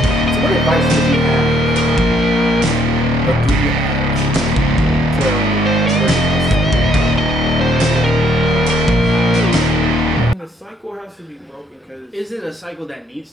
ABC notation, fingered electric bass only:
X:1
M:4/4
L:1/16
Q:1/4=70
K:Ebmix
V:1 name="Fingered electric bass" clef=bass
E,,,8- E,,, B,,,3 E,,,3 E,,, | D,,,4 E,,, D,,, E,,,2 A,,,4 F,,,2 A,,, E,,, | E,,,8- E,,, B,,,3 E,,,3 E,,, |]